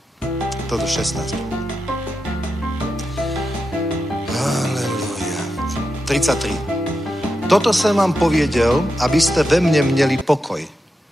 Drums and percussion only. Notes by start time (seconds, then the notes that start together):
0.22 high bongo, high conga, long guiro, maracas
0.40 high conga, high timbale, maracas
0.59 high bongo, high conga, high timbale, low timbale, short guiro, maracas
0.77 high conga, short guiro, maracas
0.96 high bongo, high conga, low conga, high timbale, long guiro, maracas
1.15 high conga, low conga
1.32 high bongo, low bongo, high conga, high timbale, low timbale, short guiro, maracas
1.51 high conga, short guiro, maracas
1.69 high bongo, high timbale, long guiro, maracas
1.88 high bongo, high conga, high timbale
2.06 high bongo, high conga, low timbale, short guiro, maracas
2.24 high bongo, high conga, high timbale, short guiro, maracas
2.43 high bongo, high conga, high timbale, long guiro, maracas
2.62 high conga
2.80 high bongo, low bongo, high conga, high timbale, low timbale, short guiro, maracas
2.98 high bongo, high timbale, short guiro, maracas
3.17 high bongo, high conga, long guiro, maracas
3.36 high conga, high timbale
3.54 high bongo, high conga, high timbale, low timbale, short guiro, maracas
3.73 high conga, short guiro, maracas
3.91 high bongo, high conga, low conga, high timbale, long guiro, maracas
4.09 high conga, low conga
4.28 high bongo, low bongo, high conga, high timbale, low timbale, short guiro, maracas
4.47 high conga, short guiro, maracas
4.65 high bongo, high timbale, long guiro, maracas
4.83 high bongo, high conga, high timbale
5.02 high bongo, high conga, low timbale, short guiro, maracas
5.20 high bongo, high conga, high timbale, short guiro, maracas
5.39 high bongo, high conga, high timbale, long guiro, maracas
5.58 high conga
5.76 high bongo, low bongo, high conga, high timbale, low timbale, short guiro, maracas
5.94 high bongo, high conga, high timbale, short guiro, maracas
6.13 high bongo, high conga, long guiro, maracas
6.31 high conga, high timbale, maracas
6.50 high bongo, high conga, high timbale, low timbale, short guiro, maracas
6.68 high conga, short guiro, maracas
6.86 high bongo, high conga, low conga, high timbale, long guiro, maracas
7.05 high conga
7.23 high bongo, low bongo, high conga, high timbale, low timbale, short guiro, maracas
7.42 high conga, short guiro, maracas
7.60 high bongo, high conga, high timbale, long guiro, maracas
7.79 high bongo, high conga, high timbale, maracas
7.97 high bongo, high conga, low timbale, short guiro, maracas
8.16 high bongo, high conga, high timbale, short guiro, maracas
8.34 high bongo, high conga, high timbale, long guiro, maracas
8.53 high conga, maracas
8.71 high bongo, low bongo, high conga, high timbale, low timbale, short guiro, maracas
8.89 high bongo, high timbale, short guiro, maracas
9.08 high bongo, high conga, long guiro, maracas
9.27 high conga, high timbale
9.44 high bongo, high conga, high timbale, low timbale, short guiro, maracas
9.63 high conga, short guiro, maracas
9.81 high bongo, high conga, low conga, high timbale, long guiro, maracas
10.00 high conga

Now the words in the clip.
Toto 16. Haleluja. 33. Toto som vám poviedel, aby ste ve mne měli pokoj.